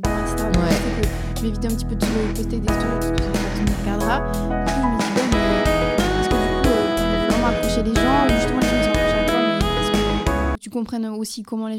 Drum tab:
CC |----------------|----------------|x---------------|----------------|
HH |x-x-x-x-x-x-x-x-|x-x-x-x-x-x-----|--x-x-x-x-x-x-x-|x-x-x-x-x-x-x-x-|
SD |----o-------o---|----o-------o-oo|----o-------o---|----o-------o---|
BD |o--o--o---------|o--o--o---------|o-o---o-o-------|o-o---o---o---o-|